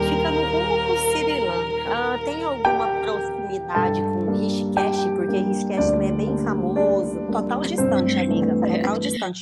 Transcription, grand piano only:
0, 0, Header, 1, 2, 480
1, 0, Start_track
1, 0, Key_signature, -2, "minor"
1, 0, Tempo, 1090909
1, 1647, Tempo, 1008403
1, 1648, Time_signature, 4, 2, 24, 8
1, 4229, End_track
2, 0, Start_track
2, 0, Title_t, "Grand piano"
2, 0, Program_c, 0, 0
2, 0, Control_c, 0, 64, 127
2, 0, Note_on_c, 0, 27, 52
2, 0, Note_on_c, 0, 39, 61
2, 0, Note_on_c, 0, 55, 46
2, 0, Note_on_c, 0, 58, 48
2, 0, Note_on_c, 0, 62, 44
2, 0, Note_on_c, 0, 67, 76
2, 0, Note_on_c, 0, 79, 100
2, 1158, Note_off_c, 0, 79, 0
2, 1163, Note_off_c, 0, 67, 0
2, 1165, Note_on_c, 0, 79, 97
2, 1170, Note_on_c, 0, 67, 75
2, 1619, Note_off_c, 0, 39, 0
2, 1622, Note_off_c, 0, 55, 0
2, 1626, Note_off_c, 0, 58, 0
2, 1629, Note_off_c, 0, 27, 0
2, 1629, Note_off_c, 0, 62, 0
2, 1633, Note_off_c, 0, 67, 0
2, 1648, Note_off_c, 0, 79, 0
2, 1649, Note_on_c, 0, 81, 77
2, 1654, Note_on_c, 0, 43, 53
2, 1655, Note_on_c, 0, 69, 59
2, 1658, Control_c, 0, 64, 0
2, 1744, Control_c, 0, 64, 127
2, 1889, Note_off_c, 0, 43, 0
2, 1899, Note_on_c, 0, 55, 42
2, 1901, Note_on_c, 0, 58, 40
2, 1903, Note_on_c, 0, 62, 46
2, 2119, Note_off_c, 0, 69, 0
2, 2134, Note_on_c, 0, 79, 82
2, 2135, Note_off_c, 0, 81, 0
2, 2140, Note_on_c, 0, 67, 61
2, 2358, Note_off_c, 0, 55, 0
2, 2359, Note_off_c, 0, 58, 0
2, 2360, Note_off_c, 0, 62, 0
2, 2379, Note_on_c, 0, 55, 36
2, 2381, Note_on_c, 0, 58, 38
2, 2384, Note_on_c, 0, 62, 39
2, 2596, Note_off_c, 0, 55, 0
2, 2596, Note_off_c, 0, 67, 0
2, 2597, Note_off_c, 0, 58, 0
2, 2598, Note_off_c, 0, 62, 0
2, 2612, Note_off_c, 0, 79, 0
2, 2614, Note_on_c, 0, 74, 82
2, 2618, Note_on_c, 0, 38, 45
2, 2620, Note_on_c, 0, 62, 59
2, 2844, Note_off_c, 0, 38, 0
2, 2846, Note_off_c, 0, 62, 0
2, 2849, Note_on_c, 0, 55, 37
2, 2850, Note_on_c, 0, 58, 41
2, 2854, Note_on_c, 0, 62, 40
2, 3075, Note_off_c, 0, 74, 0
2, 3080, Note_off_c, 0, 62, 0
2, 3082, Note_on_c, 0, 74, 75
2, 3087, Note_on_c, 0, 62, 63
2, 3310, Note_off_c, 0, 55, 0
2, 3310, Note_off_c, 0, 58, 0
2, 3327, Note_off_c, 0, 62, 0
2, 3329, Note_on_c, 0, 55, 38
2, 3333, Note_on_c, 0, 58, 33
2, 3335, Note_on_c, 0, 62, 36
2, 3552, Note_off_c, 0, 55, 0
2, 3554, Note_off_c, 0, 58, 0
2, 3555, Note_off_c, 0, 62, 0
2, 3569, Note_off_c, 0, 74, 0
2, 3569, Note_on_c, 0, 72, 72
2, 3573, Note_on_c, 0, 43, 52
2, 3575, Note_on_c, 0, 60, 57
2, 3579, Control_c, 0, 64, 0
2, 3655, Control_c, 0, 64, 127
2, 3805, Note_off_c, 0, 43, 0
2, 3810, Note_on_c, 0, 52, 40
2, 3813, Note_on_c, 0, 57, 39
2, 3815, Note_on_c, 0, 59, 37
2, 3817, Note_on_c, 0, 62, 39
2, 4229, Note_off_c, 0, 52, 0
2, 4229, Note_off_c, 0, 57, 0
2, 4229, Note_off_c, 0, 59, 0
2, 4229, Note_off_c, 0, 60, 0
2, 4229, Note_off_c, 0, 62, 0
2, 4229, Note_off_c, 0, 72, 0
2, 4229, End_track
0, 0, End_of_file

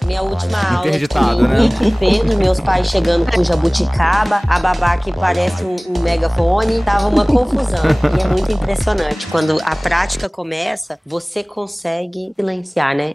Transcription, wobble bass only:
0, 0, Header, 1, 2, 480
1, 0, Start_track
1, 0, Key_signature, -4, "minor"
1, 0, Tempo, 606061
1, 14, Time_signature, 4, 2, 24, 8
1, 8118, End_track
2, 0, Start_track
2, 0, Title_t, "Wobble bass"
2, 0, Program_c, 0, 39
2, 13, Note_on_c, 0, 29, 95
2, 238, Note_off_c, 0, 29, 0
2, 255, Note_on_c, 0, 41, 98
2, 611, Note_off_c, 0, 41, 0
2, 873, Note_on_c, 0, 34, 94
2, 1571, Note_off_c, 0, 34, 0
2, 1594, Note_on_c, 0, 32, 96
2, 2291, Note_off_c, 0, 32, 0
2, 2314, Note_on_c, 0, 34, 97
2, 2771, Note_off_c, 0, 34, 0
2, 2794, Note_on_c, 0, 36, 99
2, 3118, Note_off_c, 0, 36, 0
2, 3133, Note_on_c, 0, 32, 98
2, 3358, Note_off_c, 0, 32, 0
2, 3614, Note_on_c, 0, 27, 96
2, 3838, Note_off_c, 0, 27, 0
2, 3853, Note_on_c, 0, 29, 97
2, 4077, Note_off_c, 0, 29, 0
2, 4095, Note_on_c, 0, 41, 99
2, 4452, Note_off_c, 0, 41, 0
2, 4714, Note_on_c, 0, 34, 93
2, 5411, Note_off_c, 0, 34, 0
2, 5434, Note_on_c, 0, 32, 99
2, 6131, Note_off_c, 0, 32, 0
2, 6154, Note_on_c, 0, 34, 97
2, 6611, Note_off_c, 0, 34, 0
2, 6636, Note_on_c, 0, 29, 97
2, 6853, Note_off_c, 0, 29, 0
2, 6876, Note_on_c, 0, 27, 99
2, 7199, Note_off_c, 0, 27, 0
2, 7696, Note_on_c, 0, 29, 86
2, 8118, Note_off_c, 0, 29, 0
2, 8118, End_track
0, 0, End_of_file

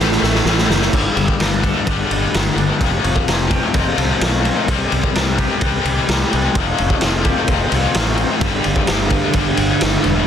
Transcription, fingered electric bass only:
0, 0, Header, 1, 2, 480
1, 0, Start_track
1, 0, Tempo, 468019
1, 953, Time_signature, 4, 2, 24, 8
1, 10531, End_track
2, 0, Start_track
2, 0, Title_t, "Fingered electric bass"
2, 0, Program_c, 0, 33
2, 0, Note_on_c, 0, 33, 91
2, 198, Note_off_c, 0, 33, 0
2, 224, Note_on_c, 0, 33, 88
2, 434, Note_off_c, 0, 33, 0
2, 461, Note_on_c, 0, 33, 91
2, 672, Note_off_c, 0, 33, 0
2, 710, Note_on_c, 0, 30, 91
2, 917, Note_off_c, 0, 30, 0
2, 956, Note_on_c, 0, 31, 87
2, 1100, Note_off_c, 0, 31, 0
2, 1194, Note_on_c, 0, 31, 84
2, 1339, Note_off_c, 0, 31, 0
2, 1437, Note_on_c, 0, 31, 78
2, 1727, Note_off_c, 0, 31, 0
2, 1921, Note_on_c, 0, 31, 90
2, 2065, Note_off_c, 0, 31, 0
2, 2161, Note_on_c, 0, 31, 86
2, 2305, Note_off_c, 0, 31, 0
2, 2409, Note_on_c, 0, 31, 89
2, 2551, Note_off_c, 0, 31, 0
2, 2624, Note_on_c, 0, 31, 83
2, 2774, Note_off_c, 0, 31, 0
2, 2877, Note_on_c, 0, 29, 95
2, 3023, Note_off_c, 0, 29, 0
2, 3123, Note_on_c, 0, 29, 88
2, 3267, Note_off_c, 0, 29, 0
2, 3360, Note_on_c, 0, 29, 86
2, 3651, Note_off_c, 0, 29, 0
2, 3841, Note_on_c, 0, 29, 88
2, 3986, Note_off_c, 0, 29, 0
2, 4074, Note_on_c, 0, 36, 88
2, 4222, Note_off_c, 0, 36, 0
2, 4320, Note_on_c, 0, 35, 90
2, 4611, Note_off_c, 0, 35, 0
2, 4802, Note_on_c, 0, 36, 91
2, 4947, Note_off_c, 0, 36, 0
2, 5046, Note_on_c, 0, 36, 88
2, 5190, Note_off_c, 0, 36, 0
2, 5292, Note_on_c, 0, 36, 86
2, 5579, Note_off_c, 0, 36, 0
2, 5760, Note_on_c, 0, 36, 92
2, 5906, Note_off_c, 0, 36, 0
2, 5995, Note_on_c, 0, 36, 83
2, 6142, Note_off_c, 0, 36, 0
2, 6243, Note_on_c, 0, 36, 95
2, 6387, Note_off_c, 0, 36, 0
2, 6493, Note_on_c, 0, 36, 84
2, 6635, Note_off_c, 0, 36, 0
2, 6727, Note_on_c, 0, 29, 91
2, 6870, Note_off_c, 0, 29, 0
2, 6969, Note_on_c, 0, 29, 86
2, 7111, Note_off_c, 0, 29, 0
2, 7202, Note_on_c, 0, 29, 88
2, 7491, Note_off_c, 0, 29, 0
2, 7672, Note_on_c, 0, 29, 93
2, 7819, Note_off_c, 0, 29, 0
2, 7916, Note_on_c, 0, 36, 82
2, 8061, Note_off_c, 0, 36, 0
2, 8159, Note_on_c, 0, 33, 85
2, 8447, Note_off_c, 0, 33, 0
2, 8626, Note_on_c, 0, 31, 95
2, 8773, Note_off_c, 0, 31, 0
2, 8879, Note_on_c, 0, 31, 91
2, 9022, Note_off_c, 0, 31, 0
2, 9116, Note_on_c, 0, 31, 90
2, 9404, Note_off_c, 0, 31, 0
2, 9586, Note_on_c, 0, 31, 91
2, 9732, Note_off_c, 0, 31, 0
2, 9821, Note_on_c, 0, 31, 91
2, 9969, Note_off_c, 0, 31, 0
2, 10073, Note_on_c, 0, 31, 91
2, 10217, Note_off_c, 0, 31, 0
2, 10310, Note_on_c, 0, 28, 86
2, 10455, Note_off_c, 0, 28, 0
2, 10531, End_track
0, 0, End_of_file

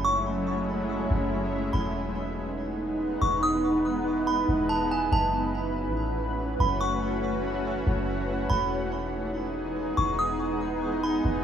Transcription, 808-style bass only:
0, 0, Header, 1, 2, 480
1, 0, Start_track
1, 0, Tempo, 422535
1, 56, Time_signature, 4, 2, 24, 8
1, 12992, End_track
2, 0, Start_track
2, 0, Title_t, "808-style bass"
2, 0, Program_c, 0, 38
2, 0, Note_on_c, 0, 30, 96
2, 1209, Note_off_c, 0, 30, 0
2, 1255, Note_on_c, 0, 30, 104
2, 1947, Note_off_c, 0, 30, 0
2, 1974, Note_on_c, 0, 28, 108
2, 3609, Note_off_c, 0, 28, 0
2, 3655, Note_on_c, 0, 28, 102
2, 5050, Note_off_c, 0, 28, 0
2, 5095, Note_on_c, 0, 28, 100
2, 5786, Note_off_c, 0, 28, 0
2, 5815, Note_on_c, 0, 30, 103
2, 6655, Note_on_c, 0, 33, 102
2, 6672, Note_off_c, 0, 30, 0
2, 7453, Note_off_c, 0, 33, 0
2, 7494, Note_on_c, 0, 30, 100
2, 8889, Note_off_c, 0, 30, 0
2, 8937, Note_on_c, 0, 30, 106
2, 9627, Note_off_c, 0, 30, 0
2, 9657, Note_on_c, 0, 28, 108
2, 11291, Note_off_c, 0, 28, 0
2, 11334, Note_on_c, 0, 28, 99
2, 12729, Note_off_c, 0, 28, 0
2, 12776, Note_on_c, 0, 28, 99
2, 12992, Note_off_c, 0, 28, 0
2, 12992, End_track
0, 0, End_of_file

